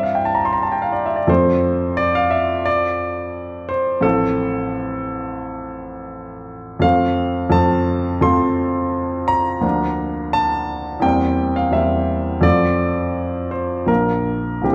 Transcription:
0.00 1.23 G2 medium
0.00 1.24 E3 soft
0.00 1.24 G3 soft
0.00 1.24 C4 soft
0.00 1.06 E5 medium
0.00 0.16 F5 medium
0.15 0.26 G5 medium
0.25 0.35 A5 medium
0.35 0.44 A#5 medium
0.45 0.54 C6 medium
0.53 0.62 A#5 medium
0.63 0.72 A5 medium
0.72 0.82 G5 medium
0.82 0.93 F5 medium
0.92 1.04 D5 medium
1.06 1.17 E5 medium
1.16 1.28 D5 medium
1.27 3.99 F2 medium
1.27 3.99 F3 soft
1.27 4.00 A3 soft
1.27 4.00 C4 soft
1.27 1.98 C5 medium
1.97 2.14 D5 medium
2.15 2.32 F5 medium
2.31 2.65 E5 medium
2.66 3.69 D5 medium
3.69 4.03 C5 medium
4.01 6.77 A1 medium
4.01 6.78 F3 soft
4.01 6.78 A3 soft
4.01 6.78 C4 soft
4.01 6.82 A4 medium
6.79 7.48 F2 medium
6.79 7.49 F3 soft
6.79 7.50 A3 soft
6.79 7.50 C4 soft
6.79 7.53 F5 medium
7.50 8.19 F2 medium
7.50 8.20 F3 soft
7.50 8.20 A3 soft
7.50 8.21 C4 soft
7.50 8.23 A5 medium
8.21 9.58 F2 medium
8.21 9.58 F3 soft
8.21 9.59 A3 soft
8.21 9.59 C4 soft
8.21 9.28 C6 medium
9.28 10.33 A#5 medium
9.61 10.98 D2 medium
9.61 10.98 F3 soft
9.61 10.98 A#3 soft
9.61 10.99 D4 soft
10.33 11.03 A5 medium
11.00 11.69 E2 medium
11.00 11.70 G3 soft
11.00 11.71 A#3 soft
11.00 11.71 C4 soft
11.00 11.55 G5 medium
11.56 11.74 F5 medium
11.71 12.41 E2 medium
11.71 12.41 G3 soft
11.71 12.42 A#3 soft
11.71 12.42 C4 soft
11.71 12.44 E5 medium
12.41 13.83 F2 medium
12.41 13.84 F3 soft
12.41 13.84 A3 soft
12.41 13.84 C4 soft
12.41 13.52 D5 medium
13.51 13.88 C5 medium
13.86 14.61 A#1 soft
13.86 14.61 F3 soft
13.86 14.62 A#3 soft
13.86 14.62 D4 soft
13.86 14.64 A#4 medium
14.61 14.74 C2 soft
14.61 14.74 E3 soft
14.61 14.74 A#3 soft
14.61 14.74 C4 soft
14.61 14.73 G4 medium

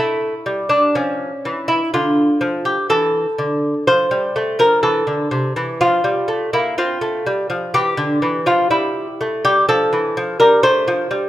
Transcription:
0.00 0.33 A3 medium
0.00 0.68 E4 medium
0.46 0.82 G3 medium
0.69 0.95 D4 medium
0.95 1.31 F3 medium
0.95 1.66 C#4 medium
1.45 1.80 E3 medium
1.68 1.93 E4 medium
1.94 2.28 D3 medium
1.94 2.63 F4 medium
2.41 2.76 F3 medium
2.65 2.89 G4 medium
2.90 3.25 E3 medium
2.90 3.83 A4 medium
3.38 3.73 D3 medium
3.87 4.10 F3 medium
3.87 4.56 C5 medium
4.11 4.34 G3 medium
4.36 4.58 A3 medium
4.59 4.82 F3 medium
4.59 4.82 A#4 medium
4.83 5.06 E3 soft
4.83 5.76 A4 medium
5.07 5.30 D3 medium
5.31 5.55 C3 medium
5.56 5.79 E3 medium
5.81 6.04 F3 medium
5.81 6.51 F4 medium
6.04 6.28 G3 medium
6.28 6.52 A3 medium
6.53 6.77 A#3 medium
6.53 6.77 E4 medium
6.78 7.01 C4 medium
6.78 7.70 F4 medium
7.01 7.25 A3 medium
7.26 7.49 G3 medium
7.50 7.73 F3 medium
7.74 7.97 E3 medium
7.74 8.44 G4 medium
7.97 8.21 D3 medium
8.22 8.46 E3 medium
8.46 8.70 F3 medium
8.46 8.70 F4 medium
8.71 9.06 G3 soft
8.71 9.41 E4 medium
9.21 9.44 A3 medium
9.45 9.68 G3 medium
9.45 9.68 G4 medium
9.69 9.91 F3 medium
9.69 10.37 A4 medium
9.93 10.15 E3 medium
10.17 10.39 F3 medium
10.40 10.62 G3 medium
10.40 10.63 A#4 medium
10.63 10.86 A3 medium
10.63 11.29 C5 medium
10.88 11.09 F3 medium
11.11 11.29 G3 medium

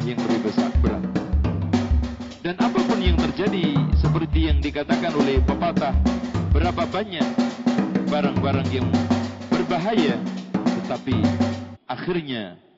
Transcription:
0.00 mid tom soft
0.18 snare medium
0.29 snare medium
0.46 snare soft
0.57 snare medium
0.57 hi-hat pedal medium
0.75 kick medium
0.86 high tom medium
1.03 high tom soft
1.15 hi-hat pedal medium
1.15 high tom medium
1.33 kick medium
1.44 floor tom medium
1.62 floor tom soft
1.73 snare medium
1.73 hi-hat pedal medium
1.91 kick medium
2.02 snare soft
2.20 snare soft
2.31 hi-hat pedal medium
2.60 snare medium
2.77 snare medium
2.89 snare medium
2.89 hi-hat pedal medium
3.06 kick medium
3.18 snare medium
3.46 hi-hat pedal soft
3.46 high tom medium
3.63 high tom medium
3.76 mid tom medium
3.92 kick medium
4.04 hi-hat pedal medium
4.04 mid tom loud
4.33 kick medium
4.50 kick medium
4.62 hi-hat pedal medium
4.91 snare medium
5.08 snare medium
5.19 snare medium
5.19 hi-hat pedal medium
5.36 kick medium
5.48 high tom medium
5.65 high tom soft
5.76 hi-hat pedal medium
5.76 high tom medium
5.94 kick medium
6.06 snare medium
6.23 snare soft
6.34 floor tom medium
6.34 hi-hat pedal medium
6.51 kick medium
6.63 snare medium
6.80 snare soft
6.91 hi-hat pedal medium
7.20 snare medium
7.38 snare medium
7.49 snare soft
7.49 hi-hat pedal medium
7.66 snare medium
7.78 high tom loud
7.95 high tom loud
8.07 snare soft
8.07 hi-hat pedal medium
8.24 high tom medium
8.36 floor tom medium
8.53 floor tom medium
8.64 snare soft
8.64 hi-hat pedal medium
8.81 floor tom loud
8.93 snare loud
9.10 snare medium
9.22 snare soft
9.22 hi-hat pedal medium
9.40 snare soft
9.52 snare medium
9.68 snare soft
9.80 hi-hat pedal medium
9.97 snare medium
10.09 high tom medium
10.25 snare soft
10.37 hi-hat pedal medium
10.54 high tom medium
10.66 snare medium
10.83 snare soft
10.94 hi-hat pedal medium
11.12 floor tom loud
11.23 snare medium
11.40 snare loud
11.52 hi-hat pedal medium

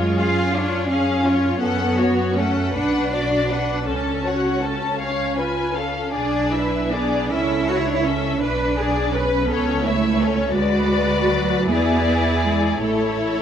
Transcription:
0.00 1.58 F#2 soft
0.00 0.18 G#3 medium
0.00 0.18 F4 soft
0.00 0.19 F4 soft
0.00 0.18 C#5 soft
0.18 0.54 C#4 soft
0.18 0.54 F4 medium
0.18 0.54 G#4 soft
0.18 0.54 F5 soft
0.54 0.90 D4 medium
0.54 0.90 F4 soft
0.54 0.90 C#5 soft
0.88 1.22 C#4 soft
0.88 1.61 C#4 medium
0.88 1.23 G#4 soft
0.88 1.23 F5 soft
1.24 1.61 F4 soft
1.24 1.61 C#5 soft
1.60 2.73 F#2 soft
1.60 2.35 B3 medium
1.60 1.95 C#4 soft
1.60 1.95 A4 soft
1.60 1.96 F#5 soft
1.97 2.36 F#4 soft
1.97 2.37 C#5 soft
2.36 2.75 A3 soft
2.36 2.75 C#4 soft
2.36 2.76 A4 soft
2.36 2.76 F#5 soft
2.74 3.88 B1 soft
2.74 3.87 D4 medium
2.74 3.11 D4 soft
2.74 3.10 B4 soft
2.74 3.11 F#5 soft
3.13 3.51 F#4 soft
3.13 3.50 D5 soft
3.13 3.51 D5 soft
3.50 3.88 D4 soft
3.50 3.87 B4 soft
3.50 3.88 F#5 soft
3.86 5.93 C#2 soft
3.86 4.98 C#4 soft
3.86 4.23 C#4 soft
3.86 4.22 A4 soft
3.86 4.23 A5 soft
4.25 4.63 F#4 soft
4.25 4.62 C#5 soft
4.25 4.63 F#5 soft
4.61 5.01 C#4 soft
4.61 4.99 A4 soft
4.61 5.01 A5 soft
4.99 5.37 C#4 soft
4.99 5.35 C#5 soft
4.99 5.35 F5 soft
5.37 5.77 F4 soft
5.37 5.76 B4 soft
5.37 5.76 G#5 soft
5.74 6.14 C#4 soft
5.74 6.13 A4 soft
5.74 6.13 F5 soft
6.12 7.29 B1 soft
6.12 6.89 D4 soft
6.12 6.51 D4 soft
6.12 6.49 G#4 soft
6.12 6.50 D5 soft
6.52 6.93 E4 soft
6.52 6.93 B4 soft
6.52 6.93 E5 soft
6.92 7.33 B3 medium
6.92 7.33 D4 soft
6.92 7.33 G#4 soft
6.92 7.33 D5 soft
7.32 8.43 C#2 soft
7.32 7.68 C#4 soft
7.32 7.71 E4 medium
7.32 7.68 A4 soft
7.32 7.68 E5 soft
7.69 8.07 E4 soft
7.69 7.80 F#4 medium
7.69 8.06 C#5 soft
7.69 8.08 C#5 soft
7.79 7.89 E4 medium
7.88 7.97 D4 medium
7.96 8.06 E4 medium
8.06 8.43 C#4 medium
8.06 8.43 C#4 soft
8.06 8.43 A4 soft
8.06 8.43 E5 soft
8.42 9.48 B1 soft
8.42 9.13 D4 medium
8.42 8.76 B4 soft
8.79 9.15 G#4 soft
8.79 9.15 D5 soft
9.13 9.49 C#4 medium
9.13 9.50 B4 soft
9.13 9.51 B4 soft
9.49 10.56 C#2 medium
9.49 9.85 B3 medium
9.49 9.83 C#4 soft
9.49 9.83 A4 soft
9.49 9.84 C#5 soft
9.84 10.55 A3 medium
9.84 10.20 E4 soft
9.84 10.20 C#5 soft
9.84 10.21 E5 soft
10.20 10.56 C#4 soft
10.20 10.56 A4 soft
10.20 10.56 C#5 soft
10.54 11.67 D2 medium
10.54 11.30 G#3 medium
10.54 11.67 F#4 soft
10.54 11.67 B4 soft
10.54 11.68 D5 medium
11.31 11.71 F#3 medium
11.70 12.82 E2 medium
11.70 12.46 B3 medium
11.70 12.84 E4 soft
11.70 12.84 G#4 soft
11.70 12.83 D5 soft
12.46 12.84 G#3 soft
12.83 13.41 A1 soft
12.83 13.41 A3 soft
12.83 13.41 E4 soft
12.83 13.41 A4 soft
12.83 13.41 C#5 soft

